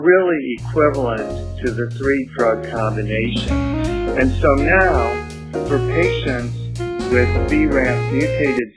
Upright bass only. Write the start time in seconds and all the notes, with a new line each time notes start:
0.57 A#1
1.17 muted upright bass stroke
1.29 F1
1.66 A#2
2.03 D#2
2.75 A#1
3.48 A#1
3.83 G#1
4.19 F1
4.93 D#2
5.66 A#1
6.39 A#1
6.87 C#2
7.00 G#1
7.12 F1
7.48 G#1
7.84 A#1
8.44 F2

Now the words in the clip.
really equivalent to the three-drug combination. And so now, for patients with BRAF mutated